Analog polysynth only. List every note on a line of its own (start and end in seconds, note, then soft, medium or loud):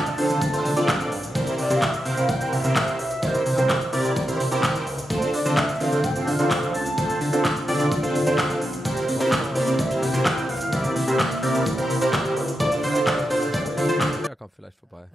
0.18 0.37 C4 medium
0.18 0.37 D4 medium
0.18 0.38 F4 medium
0.18 0.38 A4 medium
0.18 0.38 C5 medium
0.53 0.66 C4 medium
0.53 0.66 D4 medium
0.53 0.66 F4 medium
0.53 0.66 A4 medium
0.53 0.66 C5 loud
0.76 1.09 C4 medium
0.76 1.09 D4 medium
0.76 1.09 F4 medium
0.76 1.09 A4 medium
0.76 1.09 D5 loud
1.35 1.54 C4 medium
1.35 1.55 E4 medium
1.35 1.55 G4 medium
1.35 1.55 A#4 medium
1.35 1.55 C5 loud
1.70 1.90 C4 medium
1.70 1.90 E4 medium
1.70 1.90 G4 medium
1.70 1.90 A#4 medium
1.70 1.90 C5 medium
2.05 2.25 C4 medium
2.05 2.25 E4 medium
2.05 2.25 G4 medium
2.05 2.25 A#4 medium
2.05 2.25 C5 medium
2.40 2.53 C4 medium
2.40 2.54 E4 medium
2.40 2.54 G4 medium
2.40 2.54 A#4 medium
2.40 2.54 C5 medium
2.64 2.96 C4 medium
2.64 2.96 E4 medium
2.64 2.96 G4 medium
2.64 2.96 A#4 medium
2.64 2.96 C5 medium
3.22 3.42 C4 medium
3.22 3.42 E4 medium
3.22 3.42 G4 medium
3.22 3.42 A#4 medium
3.22 3.42 C5 medium
3.57 3.77 C4 medium
3.57 3.77 E4 medium
3.57 3.77 G4 medium
3.57 3.77 A#4 medium
3.57 3.77 C5 medium
3.93 4.12 C4 medium
3.93 4.12 E4 medium
3.93 4.12 G4 medium
3.93 4.12 A#4 medium
3.93 4.12 D5 loud
4.28 4.41 C4 medium
4.28 4.41 E4 medium
4.28 4.41 G4 medium
4.28 4.41 A#4 medium
4.28 4.41 C5 loud
4.51 4.84 C4 medium
4.51 4.84 E4 medium
4.51 4.84 G4 medium
4.51 4.84 A#4 medium
4.51 4.84 C5 loud
5.10 5.29 C4 medium
5.10 5.30 D4 medium
5.10 5.30 F4 medium
5.10 5.30 A4 medium
5.10 5.30 C5 medium
5.45 5.65 C4 medium
5.45 5.65 D4 medium
5.45 5.65 F4 medium
5.45 5.65 A4 medium
5.45 5.65 C5 medium
5.81 6.00 C4 medium
5.81 6.00 D4 medium
5.81 6.00 F4 medium
5.81 6.00 A4 medium
5.81 6.00 C5 medium
6.16 6.29 C4 medium
6.16 6.29 D4 medium
6.16 6.29 F4 medium
6.16 6.29 A4 medium
6.16 6.29 C5 medium
6.39 6.71 C4 medium
6.39 6.72 D4 medium
6.39 6.72 F4 medium
6.39 6.72 A4 medium
6.39 6.72 C5 medium
6.98 7.17 C4 medium
6.98 7.17 D4 medium
6.98 7.17 F4 medium
6.98 7.17 A4 medium
6.98 7.17 C5 medium
7.33 7.52 C4 medium
7.33 7.52 D4 medium
7.33 7.52 F4 medium
7.33 7.52 A4 medium
7.33 7.52 C5 medium
7.68 7.87 C4 loud
7.68 7.87 D4 medium
7.68 7.87 F4 medium
7.68 7.88 A4 medium
7.68 7.88 D5 loud
8.03 8.16 C4 medium
8.03 8.16 D4 medium
8.03 8.16 F4 medium
8.03 8.16 A4 medium
8.03 8.16 C5 loud
8.27 8.59 C4 medium
8.27 8.59 D4 medium
8.27 8.59 F4 medium
8.27 8.59 A4 medium
8.27 8.59 C5 loud
8.85 9.04 C4 medium
8.85 9.05 E4 medium
8.85 9.05 G4 medium
8.85 9.05 A#4 medium
8.85 9.05 C5 loud
9.20 9.40 C4 medium
9.20 9.40 E4 medium
9.20 9.40 G4 medium
9.20 9.40 A#4 medium
9.20 9.40 C5 loud
9.55 9.75 C4 medium
9.55 9.75 E4 medium
9.55 9.75 G4 medium
9.55 9.75 A#4 medium
9.55 9.75 D5 medium
9.90 10.03 C4 medium
9.90 10.03 E4 medium
9.90 10.04 G4 medium
9.90 10.04 A#4 medium
9.90 10.04 C5 medium
10.14 10.46 C4 medium
10.14 10.46 E4 medium
10.14 10.46 G4 medium
10.14 10.46 A#4 medium
10.14 10.46 C5 medium
10.72 10.92 C4 medium
10.72 10.92 E4 medium
10.72 10.92 G4 medium
10.72 10.92 A#4 medium
10.72 10.92 D5 medium
11.07 11.27 C4 medium
11.07 11.27 E4 medium
11.07 11.27 G4 medium
11.07 11.27 A#4 medium
11.07 11.27 C5 medium
11.42 11.62 C4 medium
11.42 11.62 E4 medium
11.42 11.62 G4 medium
11.42 11.62 A#4 medium
11.42 11.62 D5 loud
11.78 11.91 C4 medium
11.78 11.91 E4 medium
11.78 11.91 G4 medium
11.78 11.91 A#4 medium
11.78 11.91 C5 loud
12.01 12.34 C4 medium
12.01 12.34 E4 medium
12.01 12.34 G4 medium
12.01 12.34 A#4 medium
12.01 12.34 C5 loud
12.60 12.79 D4 medium
12.60 12.79 F4 medium
12.60 12.80 A4 medium
12.60 12.80 C5 medium
12.95 13.15 D4 medium
12.95 13.15 F4 medium
12.95 13.15 A4 medium
12.95 13.15 C5 medium
13.30 13.56 D4 medium
13.30 13.56 F4 medium
13.30 13.56 A4 medium
13.30 13.56 C5 medium
13.77 14.10 D4 medium
13.77 14.10 F4 medium
13.77 14.10 A4 medium
13.77 14.10 C5 medium